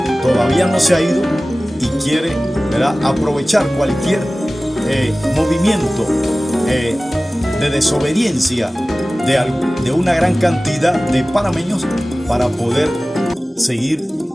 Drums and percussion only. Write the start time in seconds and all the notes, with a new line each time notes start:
0.05 kick, hi-hat pedal, ride
0.34 ride
0.49 kick, ride
0.94 kick, hi-hat pedal, ride
1.24 ride
1.38 kick, ride
1.68 ride
1.83 kick, hi-hat pedal, ride
2.12 snare, ride
2.27 kick, snare, ride
2.56 kick
2.71 kick, hi-hat pedal, ride
3.01 ride
3.16 kick, ride
3.60 kick, hi-hat pedal, ride
3.89 ride
4.04 kick, ride
4.48 kick, hi-hat pedal, ride
4.78 ride
4.92 kick, ride
5.36 kick, hi-hat pedal, ride
5.65 ride
5.80 kick, ride
6.23 kick, hi-hat pedal, ride
6.53 ride
6.68 kick, ride
7.12 kick, hi-hat pedal, ride
7.41 kick, crash
8.00 kick, hi-hat pedal, ride
8.29 ride
8.45 kick, ride
8.89 kick, hi-hat pedal, ride
9.33 kick, ride
9.77 kick, hi-hat pedal, ride
10.06 snare, ride
10.21 kick, ride
10.36 snare
10.50 snare
10.65 kick, hi-hat pedal, ride
10.94 ride
11.09 kick, ride
11.38 ride
11.53 kick, hi-hat pedal, ride
11.82 ride
11.97 kick, ride
12.27 kick
12.41 kick, hi-hat pedal, ride
12.71 ride
12.86 kick, ride
13.15 snare
13.30 kick, hi-hat pedal, ride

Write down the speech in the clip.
todavía no se ha ido y quiere ¿verdad? aprovechar cualquier eh, movimiento eh, de desobediencia de, de una gran cantidad de panameños para poder seguir